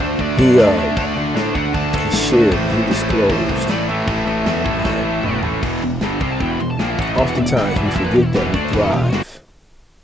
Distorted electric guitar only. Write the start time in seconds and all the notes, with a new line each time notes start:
0.01 D3 A3 D4
0.20 D3 A3 D4
0.38 D3 A3 D4
0.59 D3 A3 D4
0.78 D3 A3 D4
0.98 D3 A3 D4
1.17 D3 A3 D4
1.35 D3 A3 D4
1.55 D3 A3 D4
1.75 D3 A3 D4
1.95 D3 A3 D4
2.14 D3 A3 D4
2.32 D3 A3 D4
2.51 A2 E3 A3
2.71 A2 E3 A3
2.91 A2 E3 A3
3.10 A2 E3 A3
3.31 A2 E3 A3
3.50 A2 E3 A3
3.70 A2 E3 A3
3.89 A2 E3 A3
4.07 A2 E3 A3
4.26 A2 E3 A3
4.46 A2 E3 A3
4.64 A2 E3 A3
4.85 A2 E3 A3
5.05 A2 E3 A3
5.25 A2 E3 A3
5.44 A2 E3 A3
5.63 E2 B2 E3
5.83 E2 B2
6.02 G2 D3 G3
6.21 C3 G3 C4
6.41 E2 B2 E3
6.60 E2 B2
6.79 A#2 F3 A#3
7.00 A2 E3 A3
7.19 E2 B2 E3
7.38 E2 B2
7.57 G2 D3 G3
7.77 E2 B2 E3
7.97 A#2 F3 A#3
8.16 E2 B2
8.35 E2 B2 E3
8.55 D3 A3 D4
8.73 E2 B2 E3
8.93 E2 B2
9.13 G2 D3 G3